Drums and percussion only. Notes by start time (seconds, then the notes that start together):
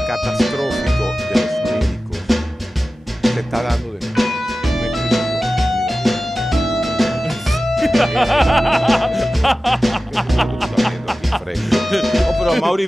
0.23 snare, closed hi-hat
0.39 snare, closed hi-hat
0.71 snare, closed hi-hat
0.87 kick, snare, closed hi-hat
1.18 snare, closed hi-hat
1.34 snare, closed hi-hat
1.65 snare, closed hi-hat
1.81 kick, snare, closed hi-hat
2.12 snare, closed hi-hat
2.29 snare, closed hi-hat
2.60 snare, closed hi-hat
2.76 kick, snare, closed hi-hat
3.07 snare, closed hi-hat
3.23 snare, closed hi-hat
3.54 snare, closed hi-hat
3.70 kick, snare, closed hi-hat
4.01 snare, closed hi-hat
4.17 snare, closed hi-hat
4.48 snare, closed hi-hat
4.64 kick, snare, closed hi-hat
4.95 snare, closed hi-hat
5.11 snare, closed hi-hat
5.42 snare, closed hi-hat
5.58 kick, snare, closed hi-hat
5.89 snare, closed hi-hat
6.05 snare, closed hi-hat
6.35 snare, closed hi-hat
6.51 kick, snare, closed hi-hat
6.83 snare, closed hi-hat
6.99 snare, closed hi-hat
7.30 snare, closed hi-hat
7.46 kick, snare, closed hi-hat
7.77 snare, closed hi-hat
7.93 snare, closed hi-hat
8.24 snare, closed hi-hat
8.41 kick, snare, closed hi-hat
8.72 snare, closed hi-hat
8.88 snare, closed hi-hat
9.19 snare, closed hi-hat
9.34 kick, snare, closed hi-hat
9.65 snare, closed hi-hat
9.82 snare, closed hi-hat
10.13 snare, closed hi-hat
10.29 kick, snare, closed hi-hat
10.61 snare, closed hi-hat
10.77 snare, closed hi-hat
11.08 snare, closed hi-hat
11.24 kick, snare, closed hi-hat
11.55 snare, closed hi-hat
11.71 snare, closed hi-hat
12.03 snare
12.13 snare
12.18 kick, snare, closed hi-hat
12.49 snare, closed hi-hat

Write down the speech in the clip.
catastrófico de los médicos se está dando de nuevo. Me explico. Mi barriga está más bajita. ¿Qué vaina? ¿Qué, qué es lo que tú estás viendo aquí, Freco? Oh, pero a Mauri